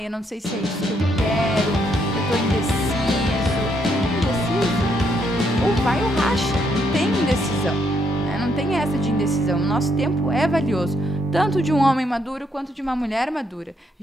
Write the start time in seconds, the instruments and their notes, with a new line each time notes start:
0.44 snare
0.64 snare
0.82 snare
1.00 lead electric guitar D4 D5, mid tom
1.18 picked electric bass G1, overdriven electric guitar G2 D3 G3, lead electric guitar E4 E5, kick, open hi-hat
1.37 picked electric bass G1, overdriven electric guitar G2 D3 G3, lead electric guitar F4 F5
1.56 picked electric bass G1, overdriven electric guitar G2 D3 G3, snare, open hi-hat
1.74 picked electric bass G1, overdriven electric guitar G2 D3 G3, lead electric guitar G4 G5, kick
1.93 picked electric bass G1, overdriven electric guitar G2 D3 G3, lead electric guitar G4 G5, kick, open hi-hat
2.12 picked electric bass G1, overdriven electric guitar G2 D3 G3, lead electric guitar B4 B5
2.31 overdriven electric guitar G2 D3 G3, picked electric bass G2, lead electric guitar A4 A5, snare, open hi-hat
2.50 picked electric bass G1, overdriven electric guitar G2 D3 G3, lead electric guitar G4 G5, kick
2.69 picked electric bass C2, overdriven electric guitar C3 G3 C4, lead electric guitar G4 G5, kick, open hi-hat
2.89 picked electric bass C2, overdriven electric guitar C3 G3 C4, lead electric guitar E4 E5
3.07 picked electric bass C2, overdriven electric guitar C3 G3 C4, lead electric guitar C4 C5, snare, open hi-hat
3.27 picked electric bass C2, overdriven electric guitar C3 G3 C4, kick
3.31 lead electric guitar E4 E5
3.46 picked electric bass C2, overdriven electric guitar C3 G3 C4, kick, open hi-hat
3.66 overdriven electric guitar C3 G3 C4
3.84 picked electric bass G2, overdriven electric guitar C3 G3 C4, snare, open hi-hat
4.03 picked electric bass F2, overdriven electric guitar C3 G3 C4, lead electric guitar D4 D5, kick
4.22 picked electric bass A#1, overdriven electric guitar A#2 F3 A#3, kick, open hi-hat
4.28 lead electric guitar E4 E5
4.42 picked electric bass A#1, overdriven electric guitar A#2 F3 A#3
4.47 lead electric guitar F4 F5
4.61 picked electric bass A#1, overdriven electric guitar A#2 F3 A#3, snare, open hi-hat
4.80 picked electric bass A#1, overdriven electric guitar A#2 F3 A#3, lead electric guitar G4 G5, kick
5.00 picked electric bass A#1, overdriven electric guitar A#2 F3 A#3, lead electric guitar G4 G5, kick, open hi-hat
5.19 picked electric bass A#1, overdriven electric guitar A#2 F3 A#3, lead electric guitar A#5
5.23 lead electric guitar A#4
5.37 picked electric bass A#2, overdriven electric guitar A#2 F3 A#3, lead electric guitar A4 A5, snare, open hi-hat
5.58 picked electric bass A#1, overdriven electric guitar A#2 F3 A#3, kick
5.77 picked electric bass C2, overdriven electric guitar C3 G3 C4, lead electric guitar G4 G5, kick, open hi-hat
5.96 picked electric bass C2, overdriven electric guitar C3 G3 C4
6.15 picked electric bass C2, overdriven electric guitar C3 G3 C4, snare, open hi-hat
6.34 picked electric bass C2, overdriven electric guitar C3 G3 C4, kick
6.53 picked electric bass C2, overdriven electric guitar C3 G3 C4, kick, snare
6.74 overdriven electric guitar C3 G3 C4, snare
6.92 picked electric bass G2, overdriven electric guitar C3 G3 C4, snare
7.12 picked electric bass F2, overdriven electric guitar C3 G3 C4, snare
7.31 picked electric bass G1, overdriven electric guitar G2 D3, kick, crash
7.35 overdriven electric guitar G3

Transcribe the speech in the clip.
eu não sei se é isso que eu quero, eu tô indeciso. Tá indeciso? Ou vai ou racha. Não tem indecisão. Né? Não tem essa de indecisão. O nosso tempo é valioso, tanto de um homem maduro quanto de uma mulher madura. A